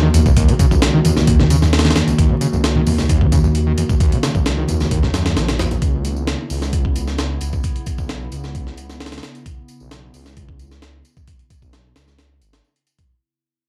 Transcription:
Already playing: D#2 D#3 A#3 F#4
0.03 D#3
0.14 D#2 E2, closed hi-hat, tambourine
0.26 C#2, kick, tambourine
0.37 D#2, kick, closed hi-hat, tambourine
0.48 D#3, closed hi-hat
0.59 C#3, kick, closed hi-hat, tambourine
0.71 C#2 F#2, kick, tambourine
0.82 snare, closed hi-hat, tambourine
0.94 D#3
1.05 D#2 E2, closed hi-hat, tambourine, high conga
1.16 C#2, snare, tambourine
1.27 D#2, kick, closed hi-hat, tambourine
1.39 D#3, snare, low conga
1.50 C#3, closed hi-hat, tambourine
1.62 F#2, snare, tambourine
1.73 snare, closed hi-hat, tambourine
1.79 snare, closed hi-hat
1.84 D#3, snare, closed hi-hat
1.90 snare, closed hi-hat
1.95 E2, snare, closed hi-hat, tambourine
2.07 C#2, closed hi-hat, tambourine
2.18 D#2, kick, closed hi-hat, tambourine
2.30 D#3
2.41 C#3, closed hi-hat, tambourine
2.53 C#2 F#2, tambourine
2.64 snare, closed hi-hat, tambourine
2.75 D#3, low conga
2.87 D#2 E2, open hi-hat, tambourine, high conga
2.98 C#2, snare, tambourine
3.09 D#2, kick, closed hi-hat, tambourine
3.21 D#3, kick
3.32 C#3, kick, closed hi-hat, tambourine
3.44 F#2, tambourine
3.55 closed hi-hat, tambourine
3.67 D#3
3.77 E2, closed hi-hat, tambourine
3.89 C#2, kick, tambourine
4.00 D#2, kick, closed hi-hat, tambourine
4.12 D#3, closed hi-hat
4.23 C#3, snare, closed hi-hat, tambourine
4.35 C#2 F#2, kick, tambourine
4.46 snare, closed hi-hat, tambourine
4.58 D#3
4.68 D#2 E2, closed hi-hat, tambourine, high conga
4.80 C#2, snare, tambourine
4.91 D#2, kick, closed hi-hat, tambourine
5.03 D#3, snare, low conga
5.14 F#2, snare, closed hi-hat, tambourine
5.26 snare, closed hi-hat, tambourine
5.37 A#1 F#3, snare, closed hi-hat, tambourine
5.48 F#2, snare, closed hi-hat
5.59 E2, snare, closed hi-hat, tambourine
5.71 D#2, closed hi-hat, tambourine
5.82 C#2 C#3 B3 E4, kick, closed hi-hat, tambourine
6.05 closed hi-hat, tambourine
6.17 tambourine
6.27 snare, closed hi-hat, tambourine
6.50 C#2, open hi-hat, tambourine
6.62 snare, tambourine
6.73 kick, closed hi-hat, tambourine
6.85 kick
6.95 closed hi-hat, tambourine
7.07 snare, tambourine
7.18 snare, closed hi-hat, tambourine
7.41 C#2, closed hi-hat, tambourine
7.53 kick, tambourine
7.63 kick, closed hi-hat, tambourine
7.76 closed hi-hat
7.86 kick, closed hi-hat, tambourine
7.98 B1, kick, tambourine
8.09 snare, closed hi-hat, tambourine
8.32 C#2, closed hi-hat, tambourine
8.44 snare, tambourine
8.55 kick, closed hi-hat, tambourine
8.67 snare
8.77 closed hi-hat, tambourine
8.89 snare, tambourine
9.00 snare, closed hi-hat, tambourine
9.06 snare, closed hi-hat
9.12 snare, closed hi-hat
9.18 snare, closed hi-hat
9.23 snare, closed hi-hat, tambourine
9.35 closed hi-hat, tambourine
9.46 kick, closed hi-hat, tambourine
9.68 closed hi-hat, tambourine
9.80 B1, tambourine
9.91 snare, closed hi-hat, tambourine
10.14 C#2, open hi-hat, tambourine
10.26 snare, tambourine
10.37 kick, closed hi-hat, tambourine
10.49 kick
10.59 closed hi-hat, tambourine
10.71 snare, tambourine
10.82 snare, closed hi-hat, tambourine
11.05 closed hi-hat, tambourine
11.17 kick, tambourine
11.27 kick, closed hi-hat, tambourine
11.39 closed hi-hat
11.50 kick, closed hi-hat, tambourine
11.62 B1, kick, tambourine
11.73 snare, closed hi-hat, tambourine
11.96 C#2, snare, closed hi-hat, tambourine
12.08 snare, tambourine
12.19 snare, closed hi-hat, tambourine
12.41 G#1, closed hi-hat, tambourine
12.53 snare, closed hi-hat, tambourine
12.64 tambourine
12.76 closed hi-hat
12.87 closed hi-hat, tambourine
12.99 kick, closed hi-hat, tambourine

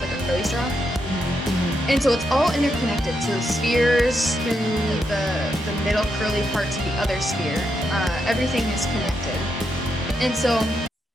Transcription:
Already playing: F1 F2 C3 F3 A3 C4 C5
0.00 F4
0.19 F1 D#5, crash
0.44 C2, snare, crash
0.49 F5
0.69 F1 F2 C3 F3, crash
0.96 F1, kick, crash
1.20 F1 A3 C4 F4, crash
1.25 F3
1.46 F1 F2 C3 F3 A3 C4, snare, crash
1.50 F4
1.72 D2, crash
1.96 D#2 D#3 A#3 D#4 D#5, kick, crash
2.01 G4
2.21 D#2, crash
2.47 D#2, snare, crash
2.52 D5
2.73 D#2 D#3 A#3 D#4 F5, crash
2.98 D#2 G5, kick, crash
3.23 A#2 A#3 D#4 G4 F5, crash
3.27 D#3
3.48 D#2 D#3 A#3 D#4, snare, crash
3.53 G4
3.74 D#2 D#5, crash
3.99 D#2 D#3 A#3 D#4 G4 C5, kick, crash
4.25 D#2 D#5, crash
4.39 snare
4.49 A#2 F5, snare, crash
4.76 D#2 D#3 A#3 D#4, crash
5.02 D#2, kick, crash
5.26 D#2 A#3 D#4 G4, crash
5.30 D#3
5.51 D#2 D#3 A#3 D#4 G4, snare, crash
5.78 D#2, crash
5.91 kick
6.02 C2 C3 D#3 G3 C4 G4 D#5, kick, crash
6.28 C2, crash
6.43 snare
6.54 C2, snare, crash
6.79 C2 C3 G3 C4 F5, crash
7.04 C2 G5, kick, crash
7.30 G2 C3 D#3 G3 C4 G4 F5, crash
7.56 C2 C3 D#3 G3 C4, snare, crash
7.60 G4
7.81 E2 D#5, crash
8.06 F1 F2 C3 F3 A3 C4 F4 C5, kick, crash
8.32 F1 D#5, crash
8.51 D#5
8.57 C2 F5, snare, crash
8.83 F1 F2 C3 F3, crash
9.09 F1, kick, crash
9.33 F1 A3 C4 F4, crash
9.37 F3
9.59 F1 F2 C3 F3 A3 C4, snare, crash
9.63 F4
9.85 F1, crash
10.09 D#2 D#3 A#3 D#4 D#5, kick, crash
10.13 G4
10.36 D#2, crash
10.49 snare
10.60 D#2, snare, crash

